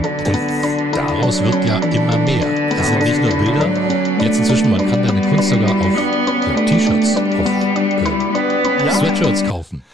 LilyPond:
<<
  \new Staff \with { instrumentName = "Synth arpeggio sound" } { \time 4/4 \key b \minor \tempo 4 = 101 a'16 r16 a'16 r16 b''16 r16 a'16 r16 a'16 r16 b''16 r16 a'16 r16 a'16 r16 | b''16 r16 a'16 r16 a'16 r16 b''16 r16 a'16 r16 a'16 r16 b''16 r16 a'16 r16 | b'16 r16 d'''16 r16 b'16 r16 b'16 r16 d'''16 r16 b'16 r16 b'16 r16 d'''16 r16 | b'16 r16 b'16 r16 d'''16 r16 b'16 r16 b'16 r16 b''16 fis''16 b''16 g''16 b'16 r16 | }
  \new Staff \with { instrumentName = "String section" } { \time 4/4 \key b \minor << { <b fis' d''>1~ | <b fis' d''>1~ | <b fis' d''>1~ | <b fis' d''>1 | } \\ { a'1~ | a'1 | g'1~ | g'1 | } >> }
  \new Staff \with { instrumentName = "Felt piano" } { \time 4/4 \key b \minor d'8 b8 d'8 e'8 d'8 cis'8 d'8 d'8 | d'8 b8 d'8 e'8 d'8 cis'8 d'8 d'8 | d'8 b8 d'8 e'8 d'8 cis'8 d'8 d'8 | d'8 b8 d'8 e'8 d'8 cis'8 d'8 d'8 | }
  \new Staff \with { instrumentName = "Cello" } { \clef bass \time 4/4 \key b \minor d2 fis4 e4 | d2 fis4 a4 | g2 b4 a4 | g2 b4 g4 | }
  \new Staff \with { instrumentName = "Analog synth bass" } { \clef bass \time 4/4 \key b \minor b,,1~ | b,,1 | g,,1~ | g,,1 | }
  \new DrumStaff \with { instrumentName = "Drums" } \drummode { \time 4/4 hh16 hh16 hh16 hh16 hh16 hh16 hh16 hh16 hh16 hh16 hh16 hh16 hh16 hh16 hh16 hh16 | hh16 hh16 hh16 hh16 hh16 hh16 hh16 hh16 hh16 hh16 hh16 hh16 hh16 hh16 hh16 hh16 | hh16 hh16 hh16 hh16 hh16 hh16 hh16 hh16 hh16 hh16 hh16 hh16 hh16 hh16 hh16 hh16 | hh16 hh16 hh16 hh16 hh16 hh16 hh16 hh16 hh16 hh16 hh16 hh16 hh16 hh16 hh16 hh16 | }
>>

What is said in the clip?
Und daraus wird ja immer mehr. Es sind nicht nur Bilder. Jetzt inzwischen, man kann deine Kunst sogar auf ja, T-Shirts, auf äh, ja, Sweatshirts kaufen.